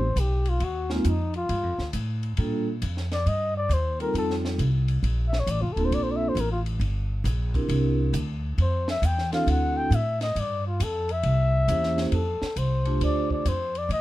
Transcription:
Already playing: A1 C5
0.16 B1 G4, hi-hat pedal, ride
0.45 F4, ride
0.60 D#2 F#4, ride
0.90 G#3 A#3 C4 D#4 F4, snare
0.94 A#3
1.05 F2 D#4, hi-hat pedal, ride
1.34 F4, ride
1.49 G2, ride
1.63 F2
1.78 D2, snare
1.93 A2, hi-hat pedal, ride
2.23 ride
2.37 A#2 G3 A#3 D4 F4 A4, ride
2.82 F2, hi-hat pedal, ride
2.97 snare
3.12 D5, snare, ride
3.26 G2 D#5, ride
3.57 D5
3.69 D#2, hi-hat pedal, ride
3.73 C5
4.00 G3 C4 D#4 F4 A4 A#4, ride
4.13 F2, ride
4.18 A4
4.30 snare
4.45 snare
4.58 C2, hi-hat pedal, ride
4.88 ride
5.03 A#1, ride
5.28 E5
5.33 snare
5.40 C#5
5.47 A1, hi-hat pedal, ride
5.51 D5
5.61 F1 F4
5.72 D1 A4
5.77 A#3 C4 D4 F4 A4, ride
5.85 C5
5.91 A#1 D5, ride
6.03 C5
6.11 D5
6.16 E5
6.29 C5
6.35 A1, hi-hat pedal, ride
6.40 A#4
6.51 F4
6.66 ride
6.80 G1, ride
7.24 A#1, hi-hat pedal, ride
7.54 C4 D4 E4 G4 A#4, kick, ride
7.69 C2, ride
8.13 D2, hi-hat pedal, ride
8.58 F2 C5, ride
8.88 E5, snare
9.02 E2 G5, hi-hat pedal, ride
9.18 snare
9.32 C4 D4 E4 F#4 A4 F5, snare, ride
9.47 D2 F#5, ride
9.77 G5
9.91 A2, hi-hat pedal, ride
9.95 E5
10.21 D#5, snare, ride
10.36 G2 D5, ride
10.67 F4
10.80 F2 A4, hi-hat pedal, ride
11.09 E5, ride
11.23 C2, ride
11.68 E2 A#3 C#4 E4 G4 C5, hi-hat pedal, ride
11.83 snare
11.98 snare, ride
12.12 F2 A4, ride
12.42 muted upright bass stroke, snare
12.56 C2 C5, hi-hat pedal, ride
12.85 A3 D4 F4 G4 C5, ride
13.00 D2 D5, ride
13.30 D5, kick
13.45 F2 C5, hi-hat pedal, ride
13.75 D5, ride
13.89 A2 D#5, ride

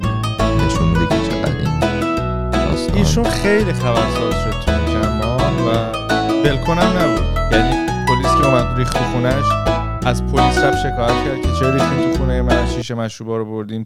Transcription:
0.03 A1 A2 C#5
0.23 D#5
0.38 A1 E3 A3 C#4 E4 C#5
0.59 B4
0.74 G#1 E2 C#5
0.95 B4
1.10 F#1 E3 A3 C#4 E4 A4
1.30 C#4 E4 G#4
1.46 E1 E2 G#4
1.65 A4
1.81 E3 G#3 B3 E4 B4
2.01 B3 E4 E5
2.17 B1 B2
2.52 E3 G#3 B3 E4
2.72 B3 E4
2.88 E1 E2
3.24 E3 G#3 B3 E4
3.43 B3 E4 A#4
3.60 B1 B2 B4
3.80 C5
3.95 E3 G#3 B3 E4 C#5
4.15 D#5
4.31 E1 E2 E5
4.52 C#5
4.67 D#2 E3 G#3 B3 E4 B4
4.86 B3 E4 D#5
5.03 C#2 B2 E5
5.22 D#5
5.38 B1 E3 G#3 B3 E4 C#5
5.58 B3 E4 C5
5.74 A1 A2 C#5
5.94 D#5
6.09 E3 A3 C#4 E4 F#5
6.29 C#4 E4 D#5
6.45 E1 E2 E5
6.65 A4
6.81 E3 A3 C#4 E4 C#5
7.00 C#4 E4 E5
7.16 E1 E2 D#5
7.36 E5
7.52 E3 G#3 B3 E4 F#5
7.72 B3 E4 G#5
7.88 B1 B2 G#5
8.07 B5
8.23 E3 G#3 B3 E4 D5
8.42 B3 E4 E5
8.59 E1 E2
8.94 E3 G#3 B3 E4 B4 G#5
9.30 G#1 G#2 D5
9.50 E5
9.66 A1 A2 B3 E4 B4 G#5
10.02 B1 B2
10.37 F#3 B3 D#4 F#4 D#5 B5
10.56 D#4 F#4 F#5
10.73 F#1 F#2
11.08 F#3 B3 D#4 F#4 D#5 B5
11.27 D#4 F#4
11.43 E2 D5
11.63 E5
11.78 E3 G#3 B3 E4 B4 G#5
11.98 B3 E4
12.14 B1 B2
12.49 E3 G#3 B3 E4 B4 G#5
12.70 B3 E4

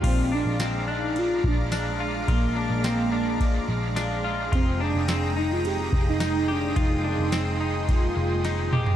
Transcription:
0.03 A#1 A#2 F3 G#3 C4 D4 F4 F5 A#5 D6, kick, crash, ride
0.31 G#3 D4 F4
0.46 A#1
0.59 F3 G#3 C4 D4, snare, ride, tambourine
0.63 F4
0.87 D4 D#4 F4
0.91 G#3
1.15 A#2 F3 G#3 D4 F4, ride
1.43 A#1 D4 F4, kick
1.47 G#3 D4
1.71 F3 G#3 D4, snare, ride, tambourine
1.75 F4
1.99 D4 F4
2.03 G#3
2.27 A#1 A#2 F3 G#3 D4 F4, kick, ride
2.32 A#3
2.55 G#3 D4 F4
2.70 A#1
2.83 F3 G#3 C4 D4, snare, ride, tambourine
2.87 F4
3.11 D4 F4
3.15 G#3
3.39 A#2 F3 G#3 D4 F4, kick, ride
3.67 A#1 D4 F4
3.71 G#3
3.95 F3 G#3 D4, snare, ride, tambourine
4.00 F4
4.23 D4 F4
4.27 G#3
4.52 F1 F2 C3 D#3 A#3 C4 F4 G#4 G5 A#5 D#6, kick, ride
4.79 A#3 C4 D4 G#4
4.83 D#3
4.95 F1
5.08 D#3 A#3 C4, snare, ride, tambourine
5.12 G#4
5.36 A#3 C4 D#4 G#4
5.40 D#3
5.53 F4
5.64 F2 C3 D#3 A#3 C4 G4 G#4, ride
5.92 F1 A#3 C4 G#4, kick
5.96 D#3
6.09 D#4
6.19 D#3 A#3 C4 D#4, snare, ride, tambourine
6.23 G#4
6.48 D#3 A#3 C4 D4 G4 G#4
6.76 F1 F2 C3 D#3 A#3 C4 D#4 F4 G#4 C6, kick, ride
7.04 A#3 C4 D4 G#4
7.08 D#3
7.19 F1
7.32 D#3 A#3 C4, snare, ride, tambourine
7.36 G#4
7.60 A#3 C4 D#4 G#4
7.64 D#3
7.88 F2 C3 D#3 A#3 C4 F4 G#4, kick, ride
8.16 F1 A#3 C4 G#4
8.20 D#3
8.44 D#3 A#3 C4 D#4, snare, ride
8.48 G#4
8.72 A#3 C4 G4 G#4, mid tom
8.76 D#3
8.86 floor tom

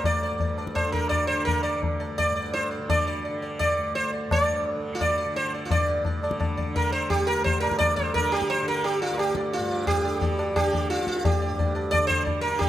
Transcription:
Already playing: D2 G2 D3
0.04 D5, tabla tin, tabla ge
0.23 D5
0.31 G2
0.40 D5, tabla tin, tabla ge
0.58 D5, tabla na
0.67 tabla ke
0.75 C5, tabla na, tabla ge
0.81 D3
0.92 A#4, tabla ge
1.09 D5, tabla tin, tabla ge
1.27 D3 C5
1.45 A#4, tabla tin, tabla ge
1.63 D5
1.80 D2, tabla tin, tabla ge
2.00 D5, tabla na
2.18 D5, tabla tin, tabla ge
2.30 G2
2.36 D5
2.54 C5, tabla te
2.71 D5
2.79 D3
2.90 D5, tabla na, tabla ge
3.07 D5
3.25 D3 D5
3.42 D5
3.59 D5, tabla tin, tabla ge
3.78 D2
3.95 C5, tabla te
4.13 D5
4.27 G2
4.31 D5, tabla na, tabla ge
4.76 D3
4.95 F4
5.01 D5, tabla tin, tabla ge
5.18 D5
5.25 D3
5.36 C5, tabla te
5.54 D5
5.65 F4
5.71 G2 D5, tabla tin, tabla ge
5.88 D5
6.05 D5, tabla tin, tabla ge
6.19 D3
6.23 D5, tabla na
6.31 tabla ke
6.40 D5, tabla na, tabla ge
6.57 D5, tabla ge
6.67 D3
6.76 A#4, tabla tin, tabla ge
6.92 C5
7.10 G4, tabla tin, tabla ge
7.17 D2
7.27 A#4
7.44 C5, tabla tin, tabla ge
7.60 A#4, tabla na
7.65 G2
7.71 tabla ke
7.79 D5, tabla na, tabla ge
7.96 C5, tabla ge
8.14 D3 A#4, tabla tin, tabla ge
8.32 G4, tabla na
8.42 tabla ke
8.50 C5, tabla tin
8.62 D3
8.68 A#4
8.84 G4, tabla tin
9.02 F4, tabla na
9.11 D2 A#4
9.18 G4, tabla na
9.35 D5, tabla ke
9.53 F4, tabla tin
9.58 G2
9.71 D5
9.87 G4, tabla tin, tabla ge
10.04 D3 D5
10.21 D5, tabla tin, tabla ge
10.39 D5, tabla na
10.55 D3 G4, tabla na, tabla ge
10.73 D5, tabla ge
10.90 F4, tabla te
10.99 D2, tabla te
11.07 F4, tabla ke
11.16 tabla te
11.25 G4, tabla tin, tabla ge
11.42 D5
11.49 G2
11.59 D5, tabla tin, tabla ge
11.75 D5, tabla na
11.91 D5, tabla na, tabla ge
11.97 D3
12.07 C5, tabla ge
12.25 D5, tabla tin, tabla ge
12.41 D3 A#4
12.59 G4, tabla tin, tabla ge

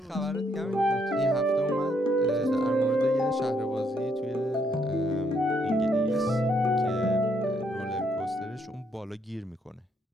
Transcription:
0.15 G3
0.35 A4
0.54 G4
0.73 G4 G5
0.92 D5
1.11 D4 E5
1.31 D5
1.49 G4
1.69 D4 A4 C5
1.89 B4
2.06 D4
2.25 B4
2.29 D5
2.44 C4 C5
2.63 D5
2.82 C5
3.01 C5
3.19 G5
3.40 G4
3.77 C5
3.97 G4 D5
4.35 G4
4.54 E5
4.74 D3
4.93 E4
5.12 D4
5.31 D4 F#5
5.50 A4
5.69 A3 E5
5.92 D5
6.08 B4 D5
6.27 B2 C5 E5
6.49 F#5
6.65 F#4
6.84 D5 E5
7.03 G3
7.23 A4
7.41 G4 D5
7.60 G4 G5
7.80 D5
7.99 D4 E5
8.20 F#5
8.38 D4
8.57 D3 E4
8.96 A3
9.16 F#4

